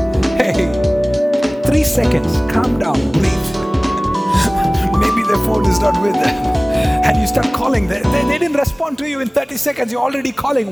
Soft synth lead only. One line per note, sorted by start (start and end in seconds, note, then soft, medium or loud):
0.00 0.24 E5 loud
0.25 0.57 E5 medium
0.56 2.65 D5 medium
3.55 4.16 C#6 loud
4.15 4.43 B5 medium
4.44 4.95 G5 loud
4.93 5.35 D6 loud
5.34 5.65 B5 loud
5.64 6.16 A5 loud
6.14 6.56 F#5 medium
6.55 6.85 E5 medium
6.85 7.71 F#5 medium
8.05 8.33 B5 loud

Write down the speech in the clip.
Hey, three seconds, calm down, breathe. Maybe their phone is not with them. And you start calling. They, they, they, didn't respond to you in 30 seconds. You're already calling.